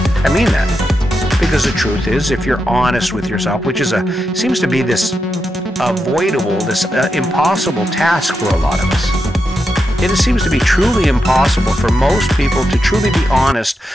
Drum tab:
HH |x---o-x-x---o-x-x---o-x-x---o-x-|--------x-----------x-x-x---x-x-|x---x-x-x---x-x-x---x-x-x---x-x-|x---x-x-x---x-x-x---x-x-x---x-x-|
CP |--x-----x---------------x-------|--------------------------------|--------------------------------|--------------------------------|
SD |--r-----------r---------o-o---o-|--------------------------------|--------------------------------|--------------------------------|
BD |o-------o-------o-------o-------|--------------------------------|--------------------------------|--------------------------------|

HH |x---x-x-x---x-x-x---x-x-----xxxx|----o-x-x---o-x-x---o-x-x---o-x-|x---o-x-x---o-x-x---o-x-x---o-x-|x---o-x-x---o-x-x---o-x-x---o-x-|
CP |--------------------------------|--------x---------------x-------|--------x---x-----------x-------|--------x---------------x-------|
SD |--------------------------------|r---------r-----------r---------|r-----------r---------r---------|--r---------r-----------r-------|
BD |--------------------------------|o-------o-------o-------o-------|o-------o-------o-------o-------|o-------o-------o-------o-------|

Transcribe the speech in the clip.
I mean that because the truth is, if you're honest with yourself, which is a seems to be this avoidable, this uh, impossible task for a lot of us. It seems to be truly impossible for most people to truly be honest